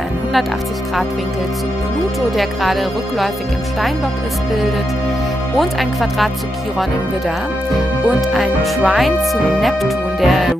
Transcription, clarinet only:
Already playing: F4
0.10 G4
1.81 G#4
3.47 C5
4.34 D#5
6.87 C5
8.55 D#5
10.25 D5

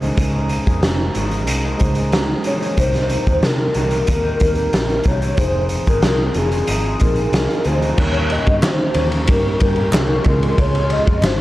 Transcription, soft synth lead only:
2.47 C#5
2.79 C5
3.45 A#4
3.75 A#4
5.08 C#5
5.38 C5
5.89 A#4
6.37 G#4
7.02 A#4
7.35 A#4
7.66 C5
7.99 C#5
8.32 D#5
8.65 C5
9.28 A#4
9.62 A#4
10.60 C#5
10.92 D#5
11.25 C5

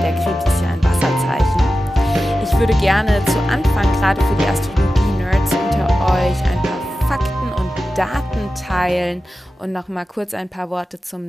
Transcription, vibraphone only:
Already playing: F5
1.02 A#5
1.39 A5
1.60 G5
1.97 F5
2.53 G5
5.52 F5
5.89 A5
6.09 G5
6.56 A#5
7.03 C6
7.21 C6
7.58 A#5
7.78 A5
8.15 G5

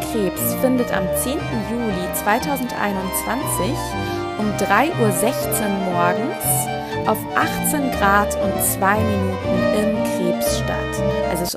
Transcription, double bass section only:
Already playing: C2
0.39 A#1
0.90 D2
1.40 C2
1.91 D2
2.41 D#2
2.91 C2
3.41 B1
3.92 G1
4.42 C2
4.92 C3
5.42 C2
5.92 C3
6.42 C2
6.92 A1
7.42 A#1
7.93 D2
8.43 A1
8.94 F#1
9.44 A#1
9.94 A#2
10.45 C2
10.97 C2

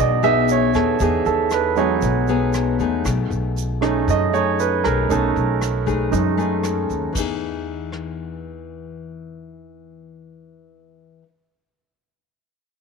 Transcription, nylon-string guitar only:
Already playing: B2 B3 D#4 G#4
0.23 B3 D#4 G#4
0.74 B3 D#4 G#4
1.00 E3 B3 D#4 G#4
1.77 B3 D#4 G#4
2.03 B2
2.29 B3 D#4 G#4
2.80 A3 D#4 G#4
3.05 B2
3.82 A3 D#4 G#4
4.08 F#2
4.33 A3 D#4 G#4
4.84 A3 D#4 G#4
5.09 B2 A3 D#4 G#4
5.86 A3 D#4 G#4
6.12 F#2
6.37 A3 D#4 G#4
7.13 E3 B3
7.17 D#4 G#4

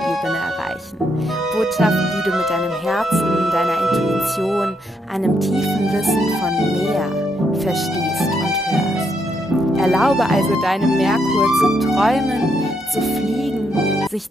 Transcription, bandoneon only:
0.00 G#5
0.25 F#5
1.29 D#5
1.80 F#5
2.32 E5
2.72 D#5
2.86 E5
2.94 D#5
3.00 E5

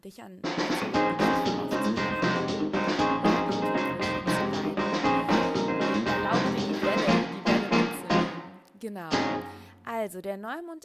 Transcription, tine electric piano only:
0.93 C4 C#4 D#4 G#4
1.20 C4 C#4 D#4 G#4
2.34 G#3 C4 D#4 G4
2.98 C4 C#4 D#4 G#4
3.23 C4 C#4 D#4 G#4
4.40 G#3 C4 D#4 G4
5.03 C4 C#4 D#4 G#4
5.28 C4 C#4 D#4 A#4
6.43 G#3 C4 D#4 G4
7.08 A#3 C#4 F4
7.45 A#3 C#4 F4
7.71 A#3 C#4 F4
8.10 C4 D#4 F4
9.13 C4 C#4 D#4 G#4

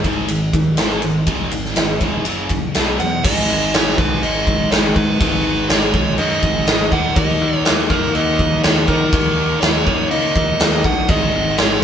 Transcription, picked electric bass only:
0.04 G#1
0.29 G#1
0.53 D#2
0.78 G#1
1.03 G#1
1.27 G#1
1.52 G#1
1.76 G#1
2.01 E1
2.25 F#1
2.50 F#1
2.75 B1
3.00 E2
3.25 G#1
3.49 G#1
3.73 G#1
3.98 B1
4.22 G#1
4.71 G#1
4.96 G#2
5.21 G#1
5.68 G#1
5.94 B1
6.18 F#2
6.43 G#1
6.67 G#1
6.92 D#2
7.16 D#2
7.42 D#2
7.66 D#2
7.91 F#2
8.16 D#2
8.65 D#2
8.88 D#3
9.13 D#2
9.62 D#2
9.87 F#2
10.10 C#3
10.36 D#2
10.60 D#2
10.85 A#1
11.09 G#1
11.33 G#1
11.58 G#1

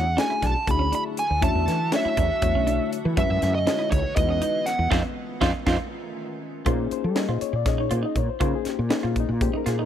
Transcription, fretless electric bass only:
Already playing: E2
0.43 B1
0.55 muted fretless electric bass stroke
0.68 D2
1.30 D2
1.42 E2
1.55 E2
1.68 E3
2.05 muted fretless electric bass stroke
2.18 E2
2.43 E2
2.55 B1
3.05 E3
3.17 F#2
3.30 F#2
3.42 F#2
3.92 C#2
4.06 muted fretless electric bass stroke
4.17 E2
4.79 E2
4.91 F2
5.42 F2
5.66 F2
6.66 A#2
6.91 muted fretless electric bass stroke
7.04 G3
7.28 A#2
7.42 muted fretless electric bass stroke
7.53 A#2
7.91 A#2
8.16 A#2
8.41 C#3
8.66 muted fretless electric bass stroke
8.79 A#2
9.04 A#2
9.29 A#2
9.54 muted fretless electric bass stroke
9.66 A#2

